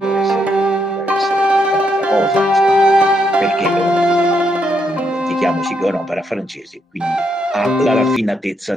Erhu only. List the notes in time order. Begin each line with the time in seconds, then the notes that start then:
Already playing: G4
0.50 G4
1.11 G5
2.07 F5
2.38 G5
3.33 F5
3.66 F5
4.64 D#5
4.89 D#5
4.97 C5
7.01 G5
7.18 F5
7.52 D#5
7.67 C5